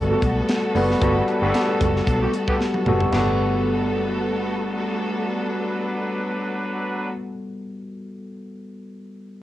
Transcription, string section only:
Already playing: A3 B3 F#4 A4
3.13 A3 B3 F#4 A4

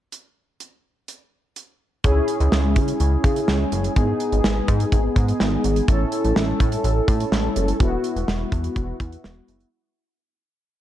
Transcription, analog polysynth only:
2.04 C#4 E4 G#4
3.96 B3 D#4 G#4
5.88 C#4 E4 A4
7.80 B3 E4 F#4

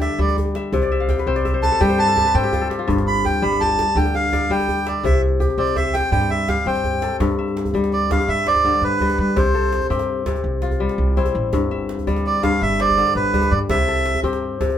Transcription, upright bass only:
0.18 D2
0.72 C2
1.26 C2
1.81 G2
2.35 G2
2.88 G1
3.42 G1
3.95 D2
4.50 D2
5.03 C2
5.58 C2
6.12 G2
6.66 G2
7.20 G2
7.74 D2
8.28 G2
8.82 G2
9.18 G3
9.37 C2
9.90 G2
10.44 C2
10.98 C2
11.35 A1
11.53 G1
12.07 D2
12.62 G1
13.15 G1
13.51 G2
13.69 C2
14.23 G2

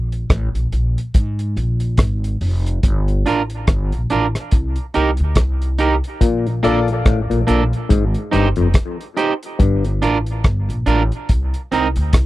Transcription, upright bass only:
Already playing: A#1
0.30 A1
0.55 A#1
0.72 A#1
1.15 G#2
1.56 A#1
1.98 G#1
2.41 F1
2.84 G1
3.68 G1
3.94 A#1
4.11 A1
4.53 C2
4.96 C2
5.20 D2
5.36 C2
6.21 A#1
6.65 A#1
7.06 A1
7.32 A#1
7.49 A#1
7.91 G#1
8.34 G1
8.58 F1
9.60 G1
10.02 A1
10.45 G1
10.69 A#1
10.87 A1
11.30 C2
11.72 C2
11.96 D2
12.14 C2

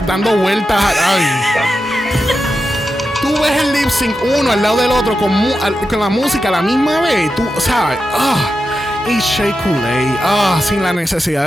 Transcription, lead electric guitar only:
0.24 G#4
0.94 G#4
1.65 B4
2.35 C#5
3.06 C#5
3.76 B4
4.47 G#4
6.24 F#4
6.59 G#4
7.30 B4
7.65 A4
8.00 G#4
8.36 G#4
9.07 F#4
9.42 E4
9.77 G#4

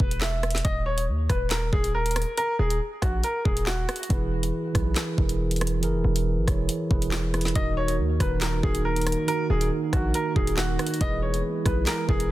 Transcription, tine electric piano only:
4.09 E3 E4 G#4 B4
4.73 E3 E4 G#4 B4
5.16 E3 E4 G#4 A#4
5.81 E3 E4 G#4 A#4
6.47 E3 E4 G#4 C#5
6.90 E3 E4 G#4 B4
7.33 E3 E4 G#4 B4
7.54 D#3 D#4 F#4 A#4
8.19 D#3 D#4 F#4 A#4
8.62 D#3 D#4 F#4 A#4
9.27 D#3 D#4 F#4 A#4
9.91 D#3 D#4 F#4 A#4
10.34 D#3 D#4 F#4 A#4
10.78 D#3 D#4 F#4 A#4
11.00 E3 E4 G#4 B4
11.64 E3 E4 G#4 B4
12.07 E3 E4 A#4

